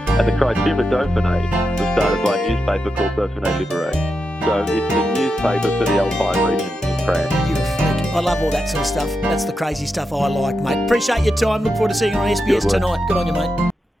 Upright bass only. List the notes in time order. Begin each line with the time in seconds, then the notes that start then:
0.07 A1
0.55 G1
1.03 F1
2.48 C2
3.93 D#2
5.38 A#1
6.83 C2
7.31 A#1
7.79 A1
8.27 G1
9.72 G1
11.17 D2
11.65 A1
12.13 G1
12.61 F1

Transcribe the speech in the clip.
And the Criterium de Dauphiné was started by a newspaper called Dauphiné Libéré. So it's the newspaper for the Alpine region in France. You're a freak. I love all that sort of stuff. That's the crazy stuff I like, mate. Appreciate your time. Look forward to seeing you on SBS Good tonight. Good on you, mate.